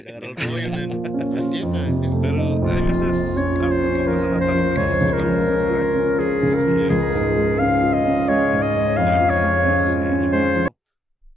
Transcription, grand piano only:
0.41 A#2
0.66 F3
0.90 A#3
1.14 C#4
1.38 F4
1.63 F2
1.87 C3
2.12 A3
2.37 D#4
2.62 A#1
2.87 F2
3.12 F3
3.36 C#4
3.60 F4
3.84 C#4
4.07 F3
4.31 F2
4.54 F3
4.77 C#2
5.01 C#3
5.23 F3
5.47 C#4
5.70 F4
5.95 C#4
6.18 F3
6.43 C#3
6.67 F3
6.90 C#2
7.14 G#2
7.37 G#3
7.60 C#4
7.82 F4
8.05 C#4
8.29 G#3
8.53 G#2
8.76 G#3
8.97 F2
9.20 F3
9.43 G#3
9.65 C#4
9.88 F4
10.10 C#4
10.32 G#3
10.55 F3

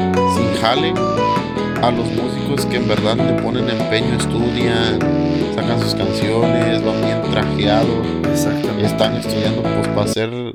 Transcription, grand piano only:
Already playing: F#3 F#4 F#5
0.35 A3 D4 A4
0.76 F#3 F#4 F#5
1.16 A3 A4 D5
1.56 G#3 G#4 B4
1.76 E3 E4 E5
2.17 G#3 G#4 B4
2.58 G#3 G#4 B4
2.78 G#3 G#4 B4
3.19 E3 E4 E5
3.59 A3 A4 C#5
3.79 E3 E4 E5
4.00 F#3 F#4 A4
4.40 D3 D4 D5
4.61 F#3 F#4 A4
5.01 D3 D4 D5
5.41 G#3 G#4 B4
5.61 E3 E4 E5
6.02 A3 A4 C#5
6.42 E3 E4 E5
6.82 A3 A4 C#5
7.02 E3 E4 E5
7.23 F#3 F#4 A4
7.63 D3 D4 D5
7.83 F#3 F#4 A4
8.23 D3 D4 D5
8.64 G#3 G#4 B4
8.84 E3 E4 E5
9.24 A3 A4 C#5
9.64 E3 E4 E5
10.05 A3 A4 C#5

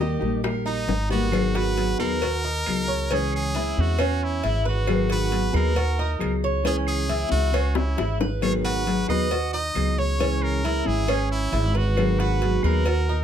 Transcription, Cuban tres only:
0.00 G4
0.44 A#4
0.66 D#4
1.10 B3
1.55 F#4
1.99 B4
2.22 F#4
2.44 D#4
2.88 C#5
3.11 C#4
3.55 E4
3.99 C#4
4.43 E4
4.65 B4
5.10 F#4
5.54 B4
5.77 F#4
5.99 D#4
6.44 C#5
6.65 C#4
7.09 E4
7.54 C#4
7.98 E4
8.21 B4
8.65 F#4
9.10 B4
9.32 F#4
9.54 D#4
9.98 C#5
10.20 C#4
10.64 E4
11.08 C#4
11.53 E4
11.75 B4
12.20 F#4
12.64 B4
12.86 F#4
13.09 D#4

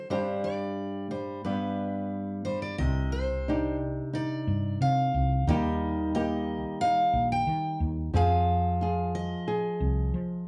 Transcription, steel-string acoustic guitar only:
0.11 C5
0.44 D5
1.11 C5
1.44 B4
2.45 C5
2.62 D5
2.78 D#5
3.12 C5
4.15 D5
4.82 F5
5.49 D#5
6.15 D#5
6.81 F5
7.32 G5
8.17 F5
9.15 D#5

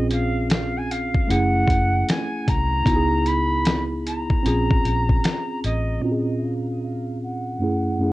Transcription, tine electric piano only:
Already playing: C4 C#4 F4 G#4
1.27 A3 C#4 E4
1.32 G#4
2.85 B3 D#4 E4
2.90 F#4
2.96 G#4
4.43 C4 C#4 F4
4.48 G#4
6.00 A#2 C4 C#4 F4
6.05 F#4
6.11 G#4
7.59 F#2 A3 C#4 E4
7.64 G#4
7.99 F#2 A3 C#4 E4
8.03 G#4

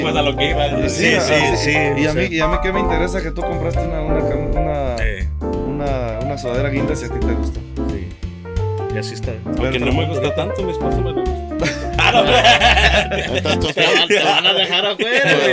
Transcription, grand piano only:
0.04 D3 A#3 C4 G4
0.37 G4 C5 D5 G5
0.52 F4 C5 D5 F5
0.71 D3 A#3 C4 D#4 G4 D#5
0.84 D4 G4 A#4 D5
1.06 D3 A#3 C4 G4
1.40 A#4 F5 G5 A#5
1.52 A4 C5 D#5 A5
1.74 G4 C5 D#5 G5
1.85 A4 C5 D#5 A5
2.41 D#5 A5 C6 D#6
2.52 D5 F#5 A5 D6
2.73 F3 A#3 C4 A4 C5 F#5 A5 C6
2.89 A#4 F5 G5 A#5
3.42 G4 C5 D5 G5
3.76 F4 C5 D5 F5
4.07 D#3 B3 C4 D4 G4 A4 A#4 D5
4.22 D4 A4 A#4 D5
4.56 F4 C5 D5 F5
5.41 G2 F3 A#3 C4 A4
6.13 E5
6.25 F5
6.45 D#5
6.58 D5
6.76 C#3 A#3 C4 E4
6.80 C5
6.91 A#4
7.11 G4
7.21 C#3 A#3 C4 E4
7.77 C#3 A#3 C4 E4
8.45 A#4
8.59 A4
8.79 G4
9.45 D3 A#3 C4 D#4
9.95 F5
10.15 D5
10.29 D#5
10.50 C5
10.63 A4
10.81 D3 A#3 C4 F4 G4
10.98 G4
11.17 F#4
11.30 F4
11.51 D#4
11.64 D4
11.83 F4
11.98 A#4
12.13 D#3 A3 C4 G4 D5
12.30 C5
12.49 D5
12.62 D#5
12.81 F5
12.97 F#5
13.48 F3 A#3 C4 A4

